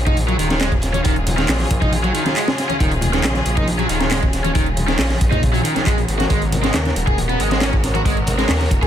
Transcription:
Already playing: detuned saw bass A#1, string section C#3 F#3 F4 G#4
0.07 overdriven electric guitar D#4, kick, closed hi-hat, low conga
0.17 closed hi-hat, high conga
0.28 overdriven electric guitar F#3, closed hi-hat
0.39 detuned saw bass D#1, overdriven electric guitar D#3, closed hi-hat
0.50 overdriven electric guitar D#3, snare, closed hi-hat, high conga
0.61 overdriven electric guitar G#3, snare, clap, closed hi-hat
0.72 kick, closed hi-hat
0.82 snare, closed hi-hat
0.94 overdriven electric guitar C#4, closed hi-hat, muted conga, high conga
1.04 detuned saw bass D#1, overdriven electric guitar D#3, kick, closed hi-hat
1.16 closed hi-hat
1.27 closed hi-hat, muted conga, high conga, low conga
1.38 overdriven electric guitar D#3, snare, closed hi-hat
1.48 detuned saw bass A#1, snare, clap, closed hi-hat, open hi-hat
1.59 snare, closed hi-hat, high conga
1.71 detuned saw bass A#1, kick, closed hi-hat
1.82 overdriven electric guitar D#4, kick, closed hi-hat, low conga
1.92 closed hi-hat, high conga
2.04 overdriven electric guitar F#3, closed hi-hat
2.14 overdriven electric guitar D#3, closed hi-hat, muted conga
2.25 overdriven electric guitar D#3, snare, closed hi-hat, high conga
2.36 overdriven electric guitar G#3, clap, closed hi-hat
2.48 snare, closed hi-hat
2.58 snare, closed hi-hat
2.69 overdriven electric guitar C#4, closed hi-hat, high conga
2.80 detuned saw bass D#1, overdriven electric guitar D#3, kick, closed hi-hat
2.91 closed hi-hat
3.01 closed hi-hat, muted conga, high conga, low conga
3.13 overdriven electric guitar D#3, snare, closed hi-hat
3.24 detuned saw bass A#1, snare, clap, closed hi-hat
3.35 snare, closed hi-hat, high conga
3.46 detuned saw bass A#1, closed hi-hat, muted conga
3.57 overdriven electric guitar D#4, kick, closed hi-hat, low conga
3.68 closed hi-hat, high conga
3.79 overdriven electric guitar F#3, closed hi-hat
3.89 detuned saw bass D#1, overdriven electric guitar D#3, closed hi-hat
4.00 overdriven electric guitar D#3, snare, closed hi-hat, high conga
4.11 overdriven electric guitar G#3, snare, clap, closed hi-hat
4.23 kick, closed hi-hat
4.33 snare, closed hi-hat
4.44 overdriven electric guitar C#4, closed hi-hat, muted conga, high conga
4.55 detuned saw bass D#1, overdriven electric guitar D#3, kick, closed hi-hat
4.66 closed hi-hat
4.77 closed hi-hat, muted conga, high conga, low conga
4.88 overdriven electric guitar D#3, snare, closed hi-hat
4.99 detuned saw bass A#1, snare, clap, closed hi-hat, open hi-hat
5.10 snare, closed hi-hat, high conga
5.21 detuned saw bass A#1, kick, closed hi-hat
5.31 overdriven electric guitar D#4, kick, closed hi-hat, low conga
5.43 kick, closed hi-hat, high conga
5.54 overdriven electric guitar F#3, closed hi-hat
5.64 overdriven electric guitar D#3, closed hi-hat, muted conga
5.75 detuned saw bass A#1, overdriven electric guitar D#3, snare, closed hi-hat, high conga
5.86 detuned saw bass A#1, overdriven electric guitar G#3, kick, clap, closed hi-hat
5.98 closed hi-hat
6.08 detuned saw bass G#1, string section B3 F#4 A#4, closed hi-hat
6.19 overdriven electric guitar F#4, snare, closed hi-hat, high conga
6.30 detuned saw bass G#1, overdriven electric guitar G#3, kick, closed hi-hat
6.42 closed hi-hat
6.52 closed hi-hat, muted conga, high conga, low conga
6.63 overdriven electric guitar G#3, snare, closed hi-hat
6.74 detuned saw bass D#2, snare, clap, closed hi-hat
6.85 snare, closed hi-hat, high conga
6.96 detuned saw bass D#1, closed hi-hat, muted conga
7.07 overdriven electric guitar G#4, kick, closed hi-hat, low conga
7.18 closed hi-hat, high conga
7.29 overdriven electric guitar B3, closed hi-hat
7.40 detuned saw bass G#1, overdriven electric guitar G#3, closed hi-hat
7.51 overdriven electric guitar G#3, snare, closed hi-hat, high conga
7.61 overdriven electric guitar C#4, snare, clap, closed hi-hat
7.73 kick, closed hi-hat
7.84 snare, closed hi-hat
7.95 overdriven electric guitar F#4, closed hi-hat, muted conga, high conga
8.05 detuned saw bass G#1, overdriven electric guitar G#3, kick, closed hi-hat
8.17 closed hi-hat
8.27 closed hi-hat, muted conga, high conga, low conga
8.38 overdriven electric guitar G#3, snare, closed hi-hat
8.48 detuned saw bass D#2, snare, clap, closed hi-hat, open hi-hat
8.61 snare, closed hi-hat, high conga
8.71 detuned saw bass D#1, kick, closed hi-hat, muted conga
8.83 overdriven electric guitar G#4, kick, closed hi-hat, low conga

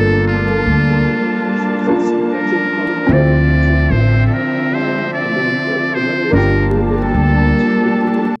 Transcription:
Already playing: upright bass G1, string section F3 G3 A#3 D4 A5, felt piano A#3 D4 F4 A4, muted trumpet A4
0.27 muted trumpet F4
0.66 upright bass D2
1.87 felt piano A#3 D4 F4 A#4
2.30 muted trumpet A#4
3.07 upright bass D2, string section D3 C4 E5, felt piano C4 E4
3.11 felt piano F4 C5, muted trumpet D5
3.90 upright bass A1, muted trumpet C5
4.26 muted trumpet A4
4.33 muted trumpet A#4
4.74 muted trumpet C5
5.14 muted trumpet D5
5.94 muted trumpet C5
6.31 upright bass G1, string section G3 A#3 D4 A5, felt piano A#3 D4, muted trumpet A#4
6.35 felt piano F4 G4
7.02 muted trumpet A4
7.14 upright bass D2

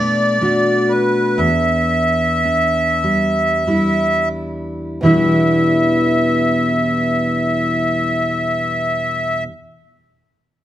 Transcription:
Already playing: steel-string acoustic guitar B2 A3 D4, accordion D5
0.41 steel-string acoustic guitar A3 D4 F#4
0.89 accordion B4
1.38 steel-string acoustic guitar E2, accordion E5
2.45 steel-string acoustic guitar D4
3.04 steel-string acoustic guitar G3
3.67 steel-string acoustic guitar G3 D4 E4
5.01 steel-string acoustic guitar E2 B2 E3 G3, accordion E5
5.06 steel-string acoustic guitar D4 E4

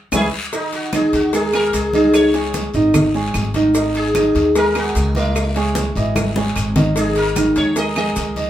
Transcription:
0.12 upright bass C#2, steel-string acoustic guitar E3 G#3 C#4, sitar D#4 E4 G#4, grand piano E4 G#4 C#5, low bongo, high conga, long guiro, claves, maracas
0.53 grand piano D#3 D#4 D#5, sitar D#4, cowbell, high conga, long guiro, maracas
0.73 sitar F#4, cowbell, high conga, maracas
0.93 grand piano D#3 D#4 D#5, sitar G#4, cowbell, high conga, short guiro, claves, maracas
1.13 upright bass D#2, sitar F#4, cowbell, short guiro, maracas
1.33 grand piano G#3 G#4 A#4, sitar G#4, cowbell, high conga, long guiro, maracas
1.53 grand piano G#3 G#4 A#4, sitar A#4, cowbell, high conga, claves, maracas
1.73 upright bass C#2, sitar G#4, cowbell, high conga, short guiro, maracas
1.93 grand piano D#3 D#4 D#5, sitar G#4, high conga, short guiro, maracas
2.14 sitar C#5, cowbell, high conga, long guiro, claves, maracas
2.34 grand piano G#3 G#4 C#5, cowbell, high conga, maracas
2.54 cowbell, high conga, short guiro, maracas
2.74 upright bass G#1, grand piano D#3 D#4 D#5, high conga, short guiro, maracas
2.94 cowbell, high conga, low conga, long guiro, claves, maracas
3.15 grand piano G#3 G#4 C#5, high conga, maracas
3.34 upright bass G#1, cowbell, high conga, short guiro, claves, maracas
3.54 grand piano D#3 D#4 D#5, cowbell, high conga, short guiro, maracas
3.74 grand piano D#3 D#4 D#5, cowbell, long guiro, maracas
3.95 sitar G#4, cowbell, high conga, maracas
4.15 grand piano D#3 D#4 D#5, cowbell, high conga, short guiro, claves, maracas
4.35 upright bass D#2, cowbell, high conga, short guiro, maracas
4.55 grand piano G#3 G#4 A#4, sitar A#4, cowbell, high conga, long guiro, maracas
4.75 grand piano G#3 G#4 A#4, sitar F#4, cowbell, high conga, claves, maracas
4.95 upright bass C#2, cowbell, high conga, short guiro, maracas
5.15 grand piano A#3 D#5, sitar E4, high conga, short guiro, maracas
5.35 cowbell, high conga, long guiro, claves, maracas
5.56 grand piano G#3 G#4 C#5, cowbell, high conga, maracas
5.75 cowbell, high conga, short guiro, maracas
5.96 upright bass G#1, grand piano E3 E4 D#5, high conga, short guiro, maracas
6.16 cowbell, high conga, long guiro, claves, maracas
6.36 grand piano G#3 G#4 C#5, high bongo, high conga, maracas
6.56 upright bass G#1, cowbell, short guiro, claves, maracas
6.76 grand piano D#3 D#4 D#5, cowbell, low bongo, low conga, short guiro, maracas
6.96 steel-string acoustic guitar D#3 G#3 D#4 G#4, grand piano D#3 D#4 D#5, sitar G#4, cowbell, long guiro, maracas
7.16 sitar A#4, cowbell, high conga, maracas
7.36 grand piano D#3 D#4 D#5, cowbell, high conga, short guiro, claves, maracas
7.56 upright bass D#2, steel-string acoustic guitar G#3 D#4 G#4, sitar C#5, cowbell, short guiro, maracas
7.76 grand piano G#3 G#4 A#4, sitar D#5, muted steel-string acoustic guitar stroke, cowbell, high conga, long guiro, maracas
7.96 grand piano G#3 G#4 A#4, steel-string acoustic guitar G#3 D#4 G#4, sitar D#5, cowbell, high conga, claves, maracas
8.16 upright bass C#2, steel-string acoustic guitar D#3 G#3 D#4 G#4, cowbell, high conga, short guiro, maracas
8.36 grand piano D#5, high conga, short guiro, maracas

